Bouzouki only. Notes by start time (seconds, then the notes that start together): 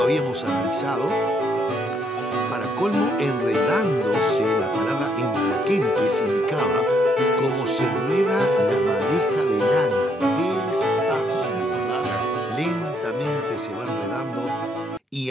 0.02 E3 B3 G4
0.15 G2 E3 B3 G4
0.33 E3 B3 G4
0.46 A2 E3 C#4 E4
0.64 E3 C#4 E4
0.77 A2 E3 C#4 E4
0.95 E3 C#4 E4
1.08 A2 E3 C#4 E4
1.26 E3 C#4 E4
1.39 A2 E3 C#4 E4
1.56 E3 C#4 E4
1.68 A2 D3 B3 F#4
1.86 D3 B3 F#4
2.00 A2 D3 B3 F#4
2.17 D3 B3 F#4
2.31 A2 D3 B3 F#4
2.48 D3 B3 F#4
2.61 A2 D3 B3 F#4
2.78 D3 B3 F#4
2.92 G2 D3 B3 D4
3.08 D3 B3 D4
3.21 G2 D3 B3 D4
3.39 D3 B3 D4
3.52 G2 D3 B3 D4
3.70 D3 B3 D4
3.82 G2 D3 B3 D4
4.00 D3 B3 D4
4.13 A2 E3 C#4 E4
4.30 E3 C#4 E4
4.43 A2 E3 C#4 E4
4.60 E3 C#4 E4
4.73 A2 E3 C#4 E4
4.90 E3 C#4 E4
5.03 A2 E3 C#4 E4
5.21 E3 C#4 E4
5.34 G2 D3 B3 G4
5.51 D3 B3 G4
5.65 G2 D3 B3 G4
5.82 D3 B3 G4
5.95 G2 D3 B3 G4
6.12 D3 B3 G4
6.26 G2 D3 B3 G4
6.44 D3 B3 G4
6.57 C#3 B3 E4 A4
6.74 B3 E4 A4
6.87 C#3 B3 E4 A4
7.05 B3 E4 A4
7.17 C#3 B3 E4 A4
7.34 B3 E4 A4
7.48 C#3 B3 E4 A4
7.66 B3 E4 A4
7.78 C#3 B3 E4 A4
7.95 B3 E4 A4
8.08 C#3 B3 E4 A4
8.26 B3 E4 A4
8.39 C#3 B3 E4 A4
8.56 B3 E4 A4
8.69 C#3 B3 E4 A4
8.86 B3 E4 A4
9.00 G2 D3 B3 G4
9.16 D3 B3 G4
9.29 G2 D3 B3 G4
9.47 D3 B3 G4
9.59 G2 D3 B3 G4
9.77 D3 B3 G4
9.90 G2 D3 B3 G4
10.07 D3 B3 G4
10.20 A2 E3 C#4 E4
10.38 E3 C#4 E4
10.50 A2 E3 C#4 E4
10.68 E3 C#4 E4
10.81 A2 E3 C#4 E4
10.98 E3 C#4 E4
11.11 A2 E3 C#4 E4
11.28 E3 C#4 E4
11.41 A2 D3 B3 F#4
11.59 D3 B3 F#4
11.72 A2 D3 B3 F#4
11.90 D3 B3 F#4
12.03 A2 D3 B3 F#4
12.20 D3 B3 F#4
12.33 A2 D3 B3 F#4
12.51 D3 B3 F#4
12.64 A2 F#3 D4 E4
12.81 F#3 D4 E4
12.94 A2 F#3 D4 E4
13.11 F#3 D4 E4
13.24 A2 F#3 D4 E4
13.42 F#3 D4 E4
13.55 A2 F#3 D4 E4
13.72 F#3 D4 E4
13.85 A2 E3 C#4 E4
14.03 E3 C#4 E4
14.15 A2 E3 C#4 E4
14.33 E3 C#4 E4
14.46 A2 E3 C#4 E4
14.62 E3 C#4 E4
14.75 A2 E3 C#4 E4
14.92 C#4 E4